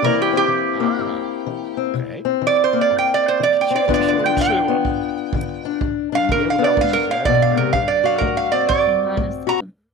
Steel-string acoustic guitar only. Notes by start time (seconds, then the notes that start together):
0.02 C3 E3 A#3 C4 E4
0.33 C4
0.48 E3
0.80 A#3
0.99 G2
1.47 E3
1.77 C4
1.94 C3
2.25 C4
2.42 E3
2.73 A#3
2.91 G2
3.40 E3
3.70 C4
3.88 G2 D3 B3 D4 F4
4.19 D4
4.37 D3
4.68 B3
4.86 G2
5.34 D3
5.65 D4
5.81 G2
6.12 D4
6.30 D3
6.58 B3
6.79 G2
7.28 B2
7.56 C3
7.73 D3
8.04 F#4
8.22 A3
8.53 C4
8.70 A2
9.17 A3
9.47 F#4